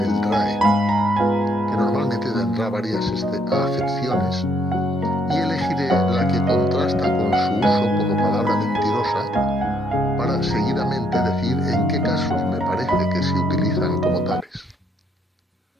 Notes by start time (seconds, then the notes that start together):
Already playing: G#2 G#3 B3 D#4 B4 D#5 F#5 G#5
0.07 G#3 B3 D#4
0.32 G#5
0.61 G#2 F5 G#5 B5
0.89 A#5
1.16 G#3 B3 F4 F5 G#5
1.20 B4
1.76 G#3 B3 F4
2.34 A#2
2.93 F#3 D#4
3.22 D#5
3.52 C#3 F4 G#4 C#5 F5
3.81 F5 G#5
4.11 F#2 A#4 C#5 F#5
4.43 C#3
4.72 F#3 F#5
5.02 A#3 A#5
5.30 C#4 F#5
5.61 G#5
5.90 F#2 B4 C#5 F#5
6.18 C#3 F5
6.47 F#3 F#4 B4 D#5
6.78 C#4
7.04 F#3 F5
7.33 F#5
7.62 G#2 B4 D#5 G#5
7.91 D#3
8.18 B3 G#5
8.47 D#4 B5
8.75 G#4 G#5
9.05 A#5
9.33 C#2 D#5 F5 G#5
9.61 G#2 F#5
9.91 C#3 G#4 F5
10.24 F3
10.51 A#5
10.55 G#3
10.81 G#5
11.13 F#2 A#4 D#5 F#5
11.46 C#3
11.73 D#3 F5
12.03 A#3 D#5
12.30 C#4 F#5
12.61 A#5
12.89 F#2 D#5 B5
13.20 C#3
13.48 D#3
13.77 F#3
14.03 B3 D#5
14.31 F#5